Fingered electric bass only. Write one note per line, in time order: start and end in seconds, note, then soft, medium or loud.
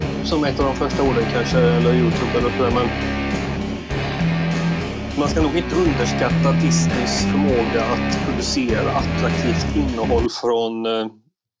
0.01 0.29 C#1 medium
0.46 0.59 C#1 medium
0.60 1.02 B1 loud
1.05 1.48 C#1 medium
1.51 2.07 E1 medium
2.11 2.39 C#1 loud
2.40 2.68 G1 loud
2.70 3.41 C#1 loud
3.46 3.74 C#1 medium
3.90 4.18 C#1 loud
4.20 4.77 E1 loud
4.81 5.09 C#1 medium
5.25 5.39 C#1 medium
5.40 5.82 B1 loud
5.85 6.27 C#1 loud
6.30 6.86 E1 medium
6.90 7.18 C#1 loud
7.19 7.47 G1 loud
7.49 8.20 C#1 loud
8.24 8.52 C#1 medium
8.68 8.97 C#1 loud
8.99 9.55 E1 loud
9.59 9.87 C#1 medium
10.04 10.17 C#1 medium
10.18 10.26 B1 medium